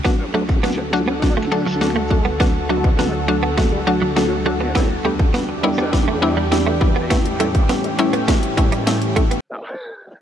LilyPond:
<<
  \new Staff \with { instrumentName = "Synth pluck" } { \time 4/4 \key d \major \tempo 4 = 102 <fis a d' fis'>8 <fis a d' fis'>8 <fis a d' fis'>8 <fis a d' fis'>8 <fis a d' fis'>8 <fis a d' a'>8 <fis a d' fis'>8 <fis a d' fis'>8 | <fis a d' fis'>8 <fis a d' fis'>8 <fis a d' fis'>8 <fis a d' fis'>8 <fis a d' fis'>8 <fis a d' fis'>8 <fis a d' fis'>8 <fis a d' fis'>8 | <g b d' e'>8 <g b d' g'>8 <g b d' fis'>8 <g b d' e'>8 <g b d' e'>8 <g b d' e'>8 <g b d' e'>8 <g b d' e'>8 | <g a cis' e'>8 <g a cis' e'>8 <g a cis' e'>8 <g a cis' e'>8 <g a cis' fis'>8 <g a cis' e'>8 <g a cis' e'>8 <g a cis' e'>8 | }
  \new Staff \with { instrumentName = "Clean electric guitar" } { \time 4/4 \key d \major b16 r16 a16 r16 b16 r8 b16 r16 a16 r16 fis16 r16 a16 r16 b16 | b16 r16 a16 r16 b16 r8 b16 a16 r8 fis16 r8 a16 b16 | b16 r16 a16 r16 b16 r8 b16 r16 a16 r16 g16 r16 a16 r16 b16 | b16 r16 a16 r16 b16 r8 b16 a16 r8 g16 r8 a16 b16 | }
  \new Staff \with { instrumentName = "Analog synth pad" } { \clef bass \time 4/4 \key d \major << { <d a'>1~ | <d a'>1 | <e g'>1~ | <e g'>1 | } \\ { <d, fis'>1~ | <d, fis'>1 | <e, d'>1 | <a, cis'>1 | } >> }
  \new DrumStaff \with { instrumentName = "Drums" } \drummode { \time 4/4 <bd sn>8. bd16 sn4 <bd sn>4 sn8 bd8 | <bd sn>8. bd16 sn4 <bd sn>4 sn4 | <bd sn>8. bd16 sn4 <bd sn>4 sn8 bd8 | <hh bd sn>16 hh16 hh16 <hh bd>16 <hh sn>16 hh16 hh16 hh16 <hh bd sn>16 hh16 <hh bd>16 hh16 <hh sn>16 hh16 <hh bd>16 hh16 | }
>>